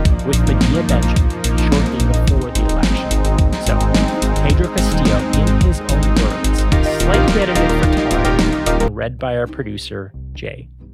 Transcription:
<<
  \new Staff \with { instrumentName = "Electric grand piano" } { \time 4/4 \key aes \lydian \tempo 4 = 108 r1 | r1 | r1 | <ees' f' g' bes' f''>8. <ees' f' g' bes' f''>8. <ees' f' g' bes' f''>8 <ees' f' g' bes' f''>8. <ees' f' g' bes' g''>16 r8 <ees' f' g' bes' f''>16 r16 | }
  \new Staff \with { instrumentName = "Synth arpeggio sound" } { \time 4/4 \key aes \lydian r1 | r1 | r1 | ees'16 ees''16 f'16 g'16 ees'16 ees'16 ees''16 bes'16 ees'16 ees''16 f'16 g'16 ees'16 ees'16 ees''16 bes'16 | }
  \new Staff \with { instrumentName = "Supersaw synth" } { \time 4/4 \key aes \lydian << { <f bes>1 | <aes c'>1~ | <aes c'>1 | <ees f' g' bes'>1 | } \\ { ees'1~ | ees'1~ | ees'1~ | ees'1 | } >> }
  \new Staff \with { instrumentName = "Detuned saw bass" } { \clef bass \time 4/4 \key aes \lydian bes,,16 r16 bes,,16 aes,,16 bes,,16 r16 bes,,16 bes,,16 bes,,16 r16 bes,,16 bes,,16 bes,,16 r16 bes,,16 bes,,16 | aes,,16 r16 aes,,16 ees,,16 aes,,16 r16 aes,,16 aes,,16 aes,,16 r16 aes,,16 aes,,16 aes,,16 r16 aes,,16 aes,,16 | aes,,16 r16 aes,,16 ees,,16 aes,,16 r16 aes,,16 aes,,16 aes,,16 r16 aes,,16 aes,,16 aes,,16 r16 aes,,16 aes,,16 | ees,,16 r16 ees,,16 bes,,16 ees,,16 r16 ees,,16 ees,,16 ees,,16 r16 ees,,16 ees,,16 ees,,16 r16 ees,,16 ees,,16 | }
  \new DrumStaff \with { instrumentName = "Drums" } \drummode { \time 4/4 <hh bd>16 hh16 hh16 hh16 <hh sn>16 hh16 hh16 hh16 <hh bd>16 hh16 hh16 hh16 <hh sn>16 hh16 hh16 hh16 | <hh bd>16 hh16 hh16 hh16 <hh sn>16 hh16 hh16 hh16 <hh bd>16 <hh sn>16 hh16 hh16 <hh sn>16 hh16 hh16 hh16 | <hh bd>16 hh16 hh16 hh16 <hh sn>16 hh16 hh16 hh16 <hh bd>16 hh16 hh16 hh16 <hh sn>16 hh16 hh16 hh16 | <hh bd>16 hh16 hh16 hh16 <hh sn>16 hh16 hh16 hh16 <hh bd>16 <hh sn>16 hh16 hh16 <hh sn>16 hh16 hh16 hh16 | }
>>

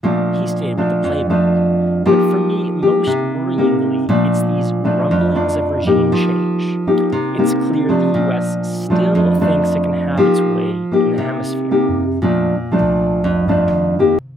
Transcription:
\new Staff \with { instrumentName = "Nylon-string guitar" } { \time 4/4 \key bes \major \tempo 4 = 118 << { <f a d'>4. <f a d'>4 <f a d'>4. | <bes ees' g'>4. <bes ees' g'>4. <bes ees' g'>4 | <f a d'>4. <f a d'>4 <f a d'>4 <bes ees' g'>8~ | <bes ees' g'>4. <bes ees' g'>4 <bes ees' g'>4 <f a d'>8~ |
<f a d'>4. <f a d'>4 <f a d'>4. | <bes ees' g'>4 r8 <bes ees' g'>4. <bes ees' g'>8 r8 | <f a d'>8 r8 <f a d'>4. <f a d'>4 <bes ees' g'>8 | } \\ { bes,2 f,2 | f2 c2 | bes,2 f,2 | f2 c2 |
bes,2 f,2 | f2 c2 | bes,2 f,2 | } >> }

